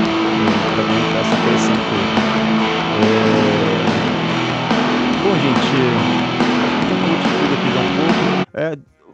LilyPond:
<<
  \new Staff \with { instrumentName = "Distorted electric guitar" } { \clef bass \time 4/4 \key a \major \tempo 4 = 142 <a, e a>8 <e a>8 <a, e a>8 <e a>8 <a, e a>8 <e a>8 <a, e a>4 | <a, e a>8 <e a>8 <a, e a>8 <e a>8 <a, e a>8 <e a>8 <a, e a>8 <e, b, e>8 | <e, b, e>8 <b, e>8 <e, b, e>8 <b, e>8 <e, b, e>8 <b, e>8 <e, b, e>4 | <e, b, e>8 <b, e>8 <e, b, e>8 <b, e>8 <e, b, e>8 <b, e>8 <e, b, e>4 |
<fis, cis fis>8 <cis fis>8 <fis, cis fis>8 <cis fis>8 <fis, cis fis>8 <cis fis>8 <fis, cis fis>4 | }
  \new Staff \with { instrumentName = "Picked electric bass" } { \clef bass \time 4/4 \key a \major a,,8 cis,8 cis,4 e,4 fis,8 fis,8 | a,,8 cis,8 cis,4 e,4 fis,,8 e,,8 | e,,8 gis,,8 gis,,4 b,,4 d,8 cis,8 | e,,8 gis,,8 gis,,4 b,,4 d,8 e,,8 |
fis,,8 a,,8 a,,4 cis,4 e,8 d,8 | }
  \new DrumStaff \with { instrumentName = "Drums" } \drummode { \time 4/4 <cymc bd>8 cymc8 <cymc sn>8 <cymc bd>8 cymc8 <cymc bd>8 <cymc sn>8 cymc8 | <cymc bd>8 cymc8 <cymc sn>8 <cymc bd>8 cymc8 <cymc bd>8 <cymc sn>8 sn16 sn16 | cymc8 cymc8 <cymc sn>8 <cymc bd>8 cymc8 <cymc bd sn>8 <cymc sn>8 cymc8 | <cymc bd>8 cymc8 <cymc sn>8 <cymc bd>8 cymc8 <cymc bd>8 <cymc sn>8 cymc8 |
<cymc bd>8 cymc8 <cymc sn>8 <cymc bd>8 cymc8 <cymc bd>8 <cymc sn>8 cymc8 | }
>>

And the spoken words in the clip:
É, para aguentar essa pressão toda. É... Bom, gente, acho que a gente já falou de tudo aqui já um pouco. É,